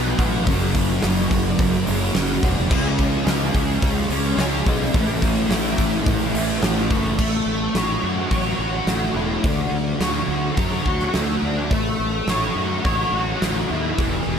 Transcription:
Already playing: fingered electric bass B1, distorted electric guitar B2 F#3 B3
0.18 fingered electric bass A1, distorted electric guitar F#3 B3, kick, open hi-hat
0.47 fingered electric bass F#1, distorted electric guitar F#2 C#3 F#3, kick, open hi-hat
0.75 kick, open hi-hat
1.02 fingered electric bass F#1, distorted electric guitar F#2 C#3 F#3, snare, open hi-hat
1.31 fingered electric bass F#1, kick, open hi-hat
1.59 fingered electric bass F#1, kick, open hi-hat
1.87 fingered electric bass F#1, distorted electric guitar C#3 F#3, open hi-hat
2.14 fingered electric bass F#1, distorted electric guitar F#2 C#3 F#3, snare, open hi-hat
2.42 fingered electric bass E1, distorted electric guitar C#3 F#3, kick, open hi-hat
2.69 fingered electric bass C#2, distorted electric guitar C#3 G#3 C#4, kick, crash
2.99 kick, open hi-hat
3.26 fingered electric bass C#2, distorted electric guitar C#3 G#3 C#4, snare, open hi-hat
3.54 fingered electric bass C#2, kick, open hi-hat
3.82 fingered electric bass C#2, kick, open hi-hat
4.09 fingered electric bass C#2, distorted electric guitar G#3 C#4, open hi-hat
4.37 fingered electric bass C#2, distorted electric guitar C#3 G#3 C#4, snare, open hi-hat
4.66 fingered electric bass B1, distorted electric guitar G#3 C#4, kick, open hi-hat
4.94 fingered electric bass A1, distorted electric guitar A2 E3 A3, kick, open hi-hat
5.22 kick, open hi-hat
5.49 fingered electric bass A1, distorted electric guitar A2 E3 A3, snare, open hi-hat
5.78 fingered electric bass A1, kick, open hi-hat
6.06 fingered electric bass A1, kick, open hi-hat
6.33 fingered electric bass A1, distorted electric guitar E3 A3, open hi-hat
6.61 fingered electric bass A1, distorted electric guitar A2 E3 A3, snare, open hi-hat
6.90 fingered electric bass F#1, distorted electric guitar E3 A3, kick, open hi-hat
7.18 fingered electric bass A1, distorted electric guitar A3, kick, crash
7.46 fingered electric bass A1
7.74 fingered electric bass A1, distorted electric guitar C#5, snare, open hi-hat
8.03 fingered electric bass F#2, distorted electric guitar F#4
8.31 fingered electric bass A1, distorted electric guitar C#5, kick, open hi-hat
8.59 fingered electric bass A1, distorted electric guitar F#4
8.86 fingered electric bass A1, distorted electric guitar A3, snare, open hi-hat
9.14 fingered electric bass E1, distorted electric guitar E4
9.44 fingered electric bass D2, distorted electric guitar D3, kick, open hi-hat
9.72 fingered electric bass D2
9.99 fingered electric bass D2, distorted electric guitar C#5, snare, open hi-hat
10.28 fingered electric bass D2, distorted electric guitar F#4
10.57 fingered electric bass F#2, distorted electric guitar C#5, kick, open hi-hat
10.85 fingered electric bass D2, distorted electric guitar F#4, kick
11.00 snare
11.14 fingered electric bass D2, distorted electric guitar A3, snare, open hi-hat
11.42 fingered electric bass D2, distorted electric guitar D4
11.71 fingered electric bass A1, distorted electric guitar A3, kick, open hi-hat
12.00 fingered electric bass A1
12.27 fingered electric bass A1, distorted electric guitar C#5, snare, open hi-hat
12.56 fingered electric bass F#2, distorted electric guitar F#4
12.85 fingered electric bass A1, distorted electric guitar C#5, kick, open hi-hat
13.12 fingered electric bass A1, distorted electric guitar F#4
13.42 fingered electric bass A1, distorted electric guitar A3, snare, open hi-hat
13.70 fingered electric bass D#2, distorted electric guitar E4
13.98 fingered electric bass E1, distorted electric guitar E3, kick, open hi-hat
14.27 fingered electric bass E1

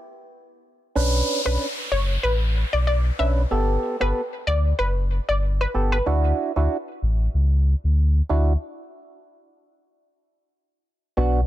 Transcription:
0.95 sub bass B1, synth stab C#4 D4 B4, downlifter
1.45 sub bass B1, synth stab C#4 D4 B4, synth pluck B4
1.91 sub bass F#1, synth pluck C#5
2.23 sub bass A1, synth pluck B4
2.73 sub bass B1, synth pluck D5
2.87 synth pluck D5
3.19 sub bass B1, synth stab C#4 D4 B4, synth pluck E5
3.51 sub bass G1, synth stab B3 G4 A4
4.00 sub bass G1, synth stab B3 G4 A4, synth pluck B4
4.47 sub bass D2, synth pluck D5
4.79 sub bass F#1, synth pluck B4
5.29 sub bass G1, synth pluck D5
5.61 synth pluck B4
5.74 sub bass G1, synth stab B3 G4 A4
5.92 synth pluck B4
6.06 sub bass D2, synth stab D4 E4 F#4
6.56 sub bass D2, synth stab D4 E4 F#4
7.02 sub bass A1
7.34 sub bass C#2
7.84 sub bass D2
8.29 sub bass D2, synth stab D4 E4 F#4
11.17 sub bass B1, synth stab B3 D4 F#4

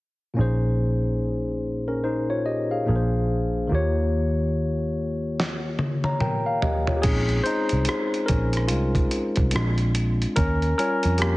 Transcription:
0.34 tine electric piano A#2 A#3 C#4
0.38 picked electric bass A#1, tine electric piano D#4 G#4 C5
1.88 tine electric piano C#4 A#4
2.04 tine electric piano D#4 C5
2.30 tine electric piano F4 C#5
2.46 tine electric piano G4 D#5
2.71 tine electric piano G#4 F5
2.85 picked electric bass A#1, tine electric piano A#2 A#3 D4 G#4 A#4
2.96 tine electric piano C5
3.67 tine electric piano D#3 A#3 F4
3.72 picked electric bass D#2, tine electric piano G4 C#5
5.40 snare
5.79 high tom
6.04 tine electric piano C#5 A#5, high tom
6.20 tine electric piano A#4 G5, mid tom
6.46 tine electric piano F5
6.62 tine electric piano G4 D#5, floor tom
6.87 tine electric piano F4 C#5, floor tom
6.97 tine electric piano G4
7.02 picked electric bass A#1, tine electric piano G#3 C4 C#4 D#4 G#4, kick, closed hi-hat, crash
7.29 closed hi-hat
7.43 tine electric piano D#4 C5, closed hi-hat
7.69 picked electric bass C2, closed hi-hat
7.85 cross-stick, closed hi-hat
8.14 closed hi-hat
8.26 picked electric bass A#1, tine electric piano C#4 A#4, kick, closed hi-hat
8.53 closed hi-hat
8.57 cross-stick
8.67 tine electric piano G#3 F4, closed hi-hat
8.72 picked electric bass C2
8.95 kick, closed hi-hat
9.11 closed hi-hat
9.36 picked electric bass C2, kick, closed hi-hat
9.51 picked electric bass A#1, tine electric piano G#3 C4 D4, closed hi-hat
9.56 cross-stick
9.78 closed hi-hat
9.95 closed hi-hat
10.22 closed hi-hat
10.36 picked electric bass D#2, tine electric piano C#4 A#4, kick, closed hi-hat
10.62 closed hi-hat
10.78 tine electric piano G3 C#4 F4 A#4, closed hi-hat
11.03 picked electric bass F2, closed hi-hat
11.18 tine electric piano A#3 G4, cross-stick, closed hi-hat

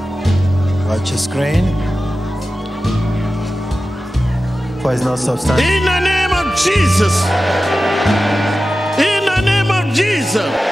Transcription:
Already playing: fingered electric bass E1, tonewheel organ G#3 D4 F#4
0.25 fingered electric bass F#1, snare, closed hi-hat
1.11 closed hi-hat
1.54 fingered electric bass G#1, kick, closed hi-hat
2.41 closed hi-hat
2.84 fingered electric bass A1, snare, closed hi-hat
3.71 kick, closed hi-hat
4.12 fingered electric bass B1, tonewheel organ D4 E4 A#4, kick, closed hi-hat
4.58 tonewheel organ D#3 B3 A4
5.01 closed hi-hat
5.45 fingered electric bass D#2, harmonica B5, snare, closed hi-hat
5.92 harmonica G5
6.32 harmonica D5, kick, closed hi-hat
6.76 fingered electric bass F#2, harmonica D5, kick, closed hi-hat
7.23 harmonica B4
7.63 harmonica G4, closed hi-hat
8.05 fingered electric bass G#2, harmonica D4, snare, closed hi-hat
8.54 harmonica D#4
8.93 closed hi-hat
9.36 fingered electric bass A2, tonewheel organ C#4 E4 B4, kick, closed hi-hat
10.23 closed hi-hat

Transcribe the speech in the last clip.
Watch your screen. Poisonous substance. In the name of Jesus. In the name of Jesus.